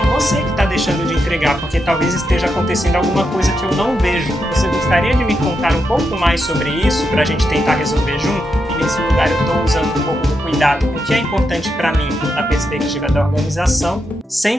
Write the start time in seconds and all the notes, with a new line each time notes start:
Already playing: A3 C5
0.00 F1 C4 C5, kick
0.19 snare
0.29 F1 A3 A4, high conga, low conga
0.46 A#3, high conga
0.58 G4, kick, high conga
0.75 A3, snare
0.86 D4 A4, snare, low conga
1.04 C4, snare
1.14 C2 C5, kick, snare
1.29 D5
1.45 E4, snare, low conga
1.58 C5
1.73 C4, kick, snare
1.87 A#4, snare, high conga
2.01 C4, snare, low conga
2.16 C5, high conga
2.28 F2 C4 C5, kick
2.32 F3 A4
2.46 snare
2.57 F2 A3 A4, high conga
2.73 E3 A#3 G4, high conga
2.84 G4, kick, high conga
3.02 A3, snare
3.13 C4, snare, low conga
3.18 D3 F4
3.31 A#3, snare
3.41 A#1 A#4, kick, snare
3.56 D5
3.71 F3 D4, snare, low conga
3.75 A4
3.84 muted clean electric guitar stroke
3.99 F3 A#3, kick, snare
4.03 A#4
4.13 A#4, snare, high conga
4.26 A3 A#3, snare, low conga
4.31 C5
4.41 D5, high conga
4.54 F1 C4 C5, kick
4.72 snare
4.81 A4, high conga
4.85 F1 A3
4.98 A#3, high conga
5.10 G4, kick, high conga
5.29 A3, snare
5.39 A4, snare, low conga
5.43 D4
5.58 C4, snare
5.69 C2 C5, kick, snare
5.85 D5
5.97 E4, snare, low conga
6.13 C5
6.26 C4, kick
6.41 A#4
6.53 C4, snare, low conga
6.69 C5, high conga
6.82 F2 F3 C4 A4 C5, kick
6.99 snare
7.10 F2 A3 A4, high conga
7.26 E3 A#3 G4, high conga
7.39 F3 G4 A4, kick, high conga
7.55 A3, snare
7.67 C4 A4, snare, low conga
7.83 A#3, snare
7.95 A#1 F3 A#4, kick, snare
8.13 D5
8.24 D4, snare, low conga
8.53 A#3, kick
8.69 A#4, snare, high conga
8.81 A3 A#3 C5, snare, low conga
8.97 D5, high conga
9.10 F1 C4, muted clean electric guitar stroke, kick
9.25 snare
9.39 F1 A3 A4, high conga, low conga
9.55 A#3, high conga
9.67 F3 G4 A4, kick
9.82 A3, snare
9.95 D3 D4 F4 A4, snare, low conga
10.12 C3 C4 E4
10.23 C2, muted clean electric guitar stroke, kick, snare
10.39 D5
10.52 E4, snare, low conga
10.68 C5
10.81 C4, kick
10.96 A#4, snare, high conga
11.09 C4, snare, low conga
11.24 C5, high conga
11.36 F2 C4, muted clean electric guitar stroke, kick, low conga
11.53 snare
11.65 A3 D4
11.82 A#3
11.93 E4, kick, high conga
12.09 A3, snare, high conga
12.21 C4 F4, snare, low conga
12.39 A#3
12.50 A#1 D4, kick, snare, high conga
12.67 high conga
12.79 D4, snare, high conga
13.08 G1 A#3, kick, low conga
13.35 A#3, snare, low conga
13.64 F1 C4, kick, low conga
13.81 snare
13.95 A3
14.10 A#3